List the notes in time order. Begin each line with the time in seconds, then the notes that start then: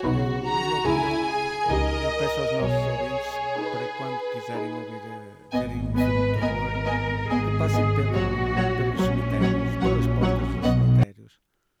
Already playing: F#4
0.05 B1 B2 D#4 B4
0.46 A#5
0.86 C#2 C#3 E4 G#4 G#5
1.28 G#4
1.70 C#2 C#3 D#4 G4 A#4 D#5
2.16 A#4
2.61 B1 B2 G#4 C#5
3.58 D#4 G#4 B4
4.56 D#4 G#4
5.52 G#1 B3 D#5 G#5
5.96 B3 B4 D#5 G#5
6.41 G#1 B3 A#4 D#5 G#5
6.85 B3 D#5 G#5
7.30 G#1 B3 G#4 D#5 G#5
7.73 B3 D#5 G#5
8.14 A#1 F#3 F#4 C#5 F#5
8.57 F#3 C#5 F#5
8.97 A#1 F#3 C#4 C#5 F#5
9.41 F#3 C#5 F#5
9.80 A#1 F#3 C#5 F#5
10.22 F#3 C#5 F#5
10.61 B1 B3 D#5 F#5